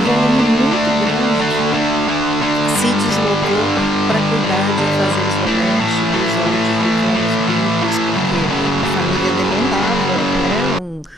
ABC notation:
X:1
M:4/4
L:1/8
Q:1/4=89
K:Amix
V:1 name="Distorted electric guitar" clef=bass
[D,A,D] [D,A,D] [D,A,D] [D,A,D] [D,A,D] [D,A,D] [D,A,D] [D,A,D] | [G,,D,G,] [G,,D,G,] [G,,D,G,] [G,,D,G,] [G,,D,G,] [G,,D,G,] [G,,D,G,] [G,,D,G,] | [A,,E,A,] [A,,E,A,] [A,,E,A,] [A,,E,A,] [A,,E,A,] [A,,E,A,] [A,,E,A,] [A,,E,A,] | [F,,C,F,] [F,,C,F,] [F,,C,F,] [F,,C,F,] [F,,C,F,] [F,,C,F,] [F,,C,F,] [F,,C,F,] |]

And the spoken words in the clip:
volume muito grande que se deslocou para cuidar de afazeres domésticos ou de pequenos bicos, porque a família demandava né, um,